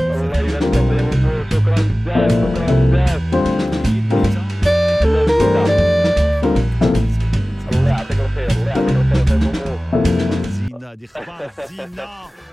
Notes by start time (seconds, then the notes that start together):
Already playing: E2 C5
0.34 D2, ride
0.47 snare
0.60 D3 G3 C4 F4 A#4, snare
0.72 B1, hi-hat pedal, ride
0.99 ride
1.11 C2, ride
1.25 A#1
1.38 G1
1.51 G#1, hi-hat pedal, ride
1.76 snare, ride
1.90 A1
2.15 F3 A#3 E4 A4 D5
2.28 A#1, hi-hat pedal, ride
2.42 G1
2.55 F1, ride
2.67 C2 C3 F3 A#3 E4 A4, ride
3.06 E2, hi-hat pedal, ride
3.32 D3 G3 C4 F4 C5, ride
3.44 D2, ride
3.58 snare
3.72 snare
3.84 A2, hi-hat pedal, ride
4.10 D3 G3 C4 F4 A#4, ride
4.23 G2, ride
4.49 ride
4.62 F2 D5, hi-hat pedal, ride
4.88 ride
5.00 D2, ride
5.04 A4
5.27 A#4, snare
5.39 G2 E3 A3 D4 G4 C5, hi-hat pedal, ride
5.65 D5, snare, ride
5.78 F2, ride
6.04 snare
6.16 D2, hi-hat pedal, ride
6.42 D3 G3 C4 F4 A#4, ride
6.55 A#1, ride
6.81 C3 F3 A#3 E4 A4, snare
6.94 A1, hi-hat pedal, ride
7.20 ride
7.33 G1, ride
7.71 F1, hi-hat pedal, ride
7.97 muted upright bass stroke, ride
8.10 G1, ride
8.48 A#1, hi-hat pedal, ride
8.75 D3 G3 C4 F4 A#4, muted upright bass stroke, ride
8.88 C2, ride
9.14 snare
9.27 D2, hi-hat pedal, ride
9.40 snare
9.52 muted upright bass stroke, snare
9.65 E2, ride
9.92 C3 F3 A#3 E4 A4
10.04 F2, hi-hat pedal, ride
10.18 snare
10.31 snare
10.43 G2, ride